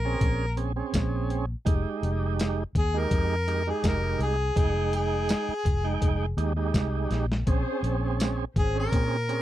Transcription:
Already playing: fingered electric bass A#1, harmonica A#4
0.05 tonewheel organ C4 C#4 G#4
0.21 fingered electric bass A#1, kick, closed hi-hat
0.57 tonewheel organ C4 C#4 G#4, closed hi-hat
0.76 tonewheel organ C4 C#4 G#4
0.94 fingered electric bass A#1, kick, snare, closed hi-hat, tambourine
1.30 closed hi-hat
1.65 fingered electric bass F1, tonewheel organ G#3 D#4 G4, kick, closed hi-hat
2.03 fingered electric bass F1, closed hi-hat
2.39 snare, closed hi-hat, tambourine
2.75 fingered electric bass D#2, harmonica G#4, kick, closed hi-hat
2.94 tonewheel organ G#3 D#4 G4
2.99 harmonica A#4
3.11 fingered electric bass F2, kick, closed hi-hat
3.47 tonewheel organ G#3 D#4 G4, closed hi-hat
3.67 tonewheel organ G#3 D#4 G4, harmonica G#4
3.84 fingered electric bass F1, harmonica A#4, kick, snare, closed hi-hat, tambourine
4.19 fingered electric bass C2, harmonica G#4, closed hi-hat
4.56 fingered electric bass F1, tonewheel organ G#3 D#4 G5, harmonica G#4, kick, closed hi-hat
4.93 harmonica G#4, closed hi-hat
5.29 snare, closed hi-hat, tambourine
5.49 muted fingered electric bass stroke
5.65 fingered electric bass F1, kick, closed hi-hat
5.84 tonewheel organ G#3 D#4 G5
6.02 fingered electric bass F1, kick, closed hi-hat
6.37 fingered electric bass D#2, tonewheel organ G#3 D#4 G4, closed hi-hat
6.56 tonewheel organ G#3 D#4 G4
6.74 fingered electric bass C2, kick, snare, closed hi-hat, tambourine
7.11 fingered electric bass A#1, snare, closed hi-hat
7.32 snare
7.47 fingered electric bass A#1, tonewheel organ C4 C#4 G#4, string section G#4 C5, kick, closed hi-hat
7.83 fingered electric bass A#1, closed hi-hat
8.20 snare, closed hi-hat, tambourine
8.56 fingered electric bass G#1, string section C#4 G#4 C5, harmonica G#4, kick, closed hi-hat
8.75 tonewheel organ C4 C#4 G#4
8.79 harmonica A#4
8.92 fingered electric bass A#2, kick, closed hi-hat
9.29 tonewheel organ C4 C#4 G#4, closed hi-hat

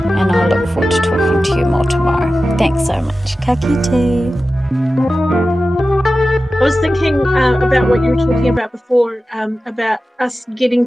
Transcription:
0.05 tonewheel organ G2
0.09 tonewheel organ G4
0.33 tonewheel organ A#4
0.41 hollow-body jazz guitar G3 A#3 E4
0.64 tonewheel organ E2
0.77 tonewheel organ F2, hollow-body jazz guitar F3 C4 D#4 A4
0.82 tonewheel organ A4
1.13 hollow-body jazz guitar F3 C4 D#4 A4
1.19 tonewheel organ G4
1.48 tonewheel organ C2 F4
1.88 tonewheel organ F4
2.19 tonewheel organ C2 E4
2.43 hollow-body jazz guitar G3 A#3 E4
2.91 tonewheel organ G1
3.39 tonewheel organ C2
3.51 tonewheel organ D2
3.63 tonewheel organ G1, hollow-body jazz guitar F3 A#3 D4
4.22 tonewheel organ G1
4.35 tonewheel organ C2
4.71 tonewheel organ C3
4.97 tonewheel organ C4
5.07 tonewheel organ F2 D#4
5.29 hollow-body jazz guitar D#3 A3 C4, tonewheel organ F4
5.78 tonewheel organ C2 G4
6.05 tonewheel organ A4
6.51 tonewheel organ F#1 A4
6.88 tonewheel organ G4
7.22 tonewheel organ C2 F#4
7.61 tonewheel organ F#4
7.81 hollow-body jazz guitar G3 A#3 E4
7.94 tonewheel organ C2 E4
8.30 hollow-body jazz guitar G3 A#3 E4

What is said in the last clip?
And I'll look forward to talking to you more tomorrow. Thanks so much. Ka kite. I was thinking uh, about what you were talking about before um, about us getting